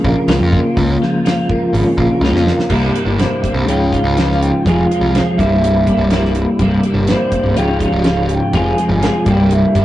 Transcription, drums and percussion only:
0.05 kick
0.28 snare, open hi-hat
0.53 kick
0.77 kick, open hi-hat
1.03 snare
1.26 snare, open hi-hat
1.49 kick
1.75 open hi-hat
1.98 kick
2.24 snare
2.36 snare
2.47 snare
2.59 snare
2.70 kick, crash
2.95 closed hi-hat
3.19 snare, closed hi-hat
3.44 kick, closed hi-hat
3.68 closed hi-hat
3.93 kick, closed hi-hat
4.17 snare, closed hi-hat
4.31 snare
4.42 closed hi-hat
4.66 kick, closed hi-hat
4.91 closed hi-hat
5.15 snare, closed hi-hat
5.39 kick, closed hi-hat
5.64 closed hi-hat
5.87 kick, closed hi-hat
6.10 snare, closed hi-hat
6.25 snare
6.35 closed hi-hat
6.59 kick, closed hi-hat
6.83 closed hi-hat
7.07 snare, closed hi-hat
7.32 kick, closed hi-hat
7.57 closed hi-hat
7.80 kick, closed hi-hat
8.04 snare, closed hi-hat
8.29 closed hi-hat
8.53 kick, closed hi-hat
8.78 closed hi-hat
9.03 snare, closed hi-hat
9.26 kick, closed hi-hat
9.51 closed hi-hat
9.75 kick, closed hi-hat

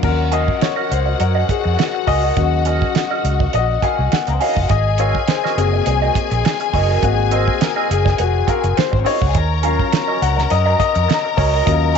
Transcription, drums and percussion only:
0.03 kick, crash
0.32 closed hi-hat
0.48 kick
0.61 snare, closed hi-hat
0.92 closed hi-hat
1.20 closed hi-hat
1.49 kick, closed hi-hat
1.79 snare, closed hi-hat
2.07 kick, open hi-hat
2.37 kick, closed hi-hat
2.65 closed hi-hat
2.82 kick
2.95 snare, closed hi-hat
3.25 closed hi-hat
3.40 kick
3.53 closed hi-hat
3.82 kick, closed hi-hat
4.12 snare, closed hi-hat
4.27 closed hi-hat
4.41 open hi-hat
4.57 kick
4.69 kick, closed hi-hat
4.98 closed hi-hat
5.15 kick
5.28 snare, closed hi-hat
5.45 snare
5.58 closed hi-hat
5.86 closed hi-hat
6.15 kick, closed hi-hat
6.31 closed hi-hat
6.45 snare, closed hi-hat
6.60 closed hi-hat
6.74 kick, open hi-hat
7.03 kick, closed hi-hat
7.31 closed hi-hat
7.48 kick
7.61 snare, closed hi-hat
7.91 closed hi-hat
8.06 kick, snare
8.18 closed hi-hat
8.48 kick, closed hi-hat
8.64 closed hi-hat
8.77 snare, closed hi-hat
8.93 kick
9.06 open hi-hat
9.22 kick
9.35 kick, closed hi-hat
9.63 closed hi-hat
9.79 kick
9.92 snare, closed hi-hat
10.22 closed hi-hat
10.38 snare
10.50 closed hi-hat
10.80 kick, closed hi-hat
10.95 closed hi-hat
11.10 snare, closed hi-hat
11.38 kick, open hi-hat
11.67 kick, closed hi-hat

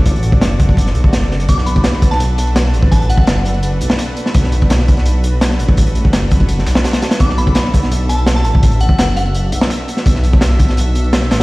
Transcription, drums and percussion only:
0.06 kick, closed hi-hat
0.16 closed hi-hat
0.23 closed hi-hat
0.32 kick
0.41 snare, closed hi-hat
0.60 kick, closed hi-hat
0.69 kick
0.77 kick, closed hi-hat
0.86 snare
0.95 closed hi-hat
1.04 kick
1.13 snare, closed hi-hat
1.22 snare
1.31 snare
1.40 closed hi-hat
1.49 kick, closed hi-hat
1.58 snare
1.67 closed hi-hat
1.76 kick, closed hi-hat
1.84 snare, closed hi-hat
1.93 snare
2.02 kick, closed hi-hat
2.11 snare, closed hi-hat
2.20 closed hi-hat
2.38 closed hi-hat
2.47 closed hi-hat
2.56 snare, closed hi-hat
2.65 snare
2.74 closed hi-hat
2.82 kick
2.92 kick, closed hi-hat
3.02 closed hi-hat
3.09 closed hi-hat
3.18 kick
3.27 snare, closed hi-hat
3.37 snare
3.45 closed hi-hat
3.54 closed hi-hat
3.63 closed hi-hat
3.81 closed hi-hat
3.90 snare
3.99 snare, closed hi-hat, open hi-hat
4.17 closed hi-hat
4.26 snare
4.34 kick, closed hi-hat
4.44 snare
4.52 closed hi-hat
4.61 kick, closed hi-hat
4.70 snare, closed hi-hat
4.79 snare
4.88 kick, closed hi-hat
4.97 snare, closed hi-hat
5.05 closed hi-hat
5.24 closed hi-hat
5.41 snare, closed hi-hat
5.50 snare
5.59 closed hi-hat
5.69 kick
5.77 kick, closed hi-hat
5.87 closed hi-hat
5.95 closed hi-hat
6.05 kick
6.13 snare, closed hi-hat
6.22 snare
6.31 kick, closed hi-hat
6.40 kick, closed hi-hat
6.49 closed hi-hat
6.58 snare
6.67 snare, closed hi-hat
6.75 snare
6.84 snare, closed hi-hat, open hi-hat
6.93 snare, closed hi-hat
7.02 snare, closed hi-hat
7.11 snare, closed hi-hat
7.20 kick, closed hi-hat
7.29 snare
7.38 closed hi-hat
7.47 kick, closed hi-hat
7.55 snare, closed hi-hat
7.65 snare
7.73 kick, closed hi-hat
7.83 snare, closed hi-hat
7.91 closed hi-hat
8.09 closed hi-hat
8.18 closed hi-hat
8.26 snare, closed hi-hat
8.36 snare
8.44 closed hi-hat
8.55 kick
8.63 kick, closed hi-hat
8.72 closed hi-hat
8.80 closed hi-hat
8.89 kick
8.99 snare, closed hi-hat
9.08 snare
9.17 closed hi-hat
9.26 closed hi-hat
9.35 closed hi-hat
9.52 closed hi-hat
9.61 snare
9.70 snare, closed hi-hat, open hi-hat
9.88 closed hi-hat
9.97 snare
10.06 kick, closed hi-hat
10.15 snare
10.24 closed hi-hat
10.33 kick, closed hi-hat
10.41 snare, closed hi-hat
10.50 snare
10.59 kick, closed hi-hat
10.69 snare, closed hi-hat
10.77 closed hi-hat
10.95 closed hi-hat
11.04 closed hi-hat
11.13 snare, closed hi-hat
11.22 snare
11.31 snare, closed hi-hat

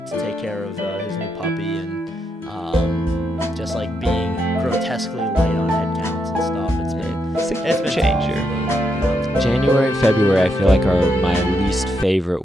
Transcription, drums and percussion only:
2.74 kick, closed hi-hat
3.07 kick, closed hi-hat
3.40 cross-stick, closed hi-hat
3.72 closed hi-hat
4.05 kick, closed hi-hat
4.38 closed hi-hat
4.71 cross-stick, closed hi-hat
5.04 closed hi-hat
5.37 kick, closed hi-hat
5.70 closed hi-hat
6.03 cross-stick, closed hi-hat
6.36 closed hi-hat
6.68 kick, closed hi-hat
7.02 closed hi-hat
7.37 snare
7.54 snare
7.70 snare
7.86 snare
8.02 kick, closed hi-hat
8.36 closed hi-hat
8.69 cross-stick, closed hi-hat
9.02 kick, closed hi-hat
9.36 closed hi-hat
9.69 closed hi-hat
10.02 cross-stick, closed hi-hat
10.35 closed hi-hat
10.68 kick, closed hi-hat
11.01 closed hi-hat
11.34 cross-stick, closed hi-hat
11.67 kick, closed hi-hat
12.00 closed hi-hat

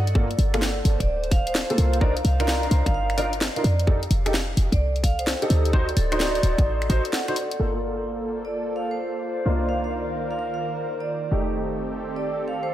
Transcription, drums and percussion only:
0.07 closed hi-hat
0.15 kick
0.31 closed hi-hat
0.39 open hi-hat
0.54 finger snap, closed hi-hat
0.62 snare
0.85 open hi-hat
1.00 kick, closed hi-hat
1.24 closed hi-hat
1.31 kick, open hi-hat
1.47 closed hi-hat
1.55 snare
1.70 closed hi-hat
1.78 open hi-hat
1.93 closed hi-hat
2.01 kick
2.17 closed hi-hat
2.25 open hi-hat
2.40 finger snap, closed hi-hat
2.48 snare
2.63 open hi-hat
2.71 open hi-hat
2.86 kick, closed hi-hat
3.10 finger snap, closed hi-hat
3.18 open hi-hat
3.33 closed hi-hat
3.41 snare
3.56 closed hi-hat
3.64 open hi-hat
3.80 closed hi-hat
3.87 kick
4.03 closed hi-hat
4.11 open hi-hat
4.26 finger snap, closed hi-hat
4.34 snare
4.57 open hi-hat
4.72 kick, closed hi-hat
4.96 closed hi-hat
5.04 kick, open hi-hat
5.19 closed hi-hat
5.27 snare
5.42 closed hi-hat
5.50 open hi-hat
5.65 closed hi-hat
5.73 kick
5.89 closed hi-hat
5.97 open hi-hat
6.12 finger snap, closed hi-hat
6.20 snare
6.35 open hi-hat
6.43 open hi-hat
6.58 kick, closed hi-hat
6.82 finger snap, closed hi-hat
6.90 kick, open hi-hat
7.05 closed hi-hat
7.13 snare
7.28 finger snap, closed hi-hat
7.36 open hi-hat
7.51 closed hi-hat

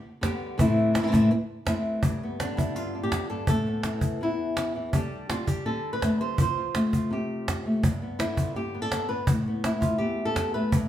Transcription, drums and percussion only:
0.23 cajon bass, cajon slap
0.59 cajon bass
0.77 cajon slap
0.95 cajon slap
1.14 cajon bass
1.32 cajon slap
1.67 cajon bass, cajon slap
2.03 cajon bass
2.40 cajon slap
2.58 cajon bass
3.12 cajon bass, cajon slap
3.30 cajon slap
3.47 cajon bass
3.66 cajon slap
3.83 cajon slap
4.01 cajon bass
4.57 cajon slap
4.75 cajon slap
4.93 cajon bass
5.12 cajon slap
5.30 cajon slap
5.47 cajon bass
6.02 cajon bass, cajon slap
6.20 cajon slap
6.38 cajon bass
6.75 cajon slap
6.93 cajon bass
7.11 cajon slap
7.48 cajon bass, cajon slap
7.67 cajon slap
7.83 cajon bass
8.20 cajon slap
8.37 cajon bass
8.92 cajon slap
9.09 cajon slap
9.27 cajon bass
9.46 cajon slap
9.64 cajon slap
9.82 cajon bass
10.36 cajon bass, cajon slap
10.72 cajon bass

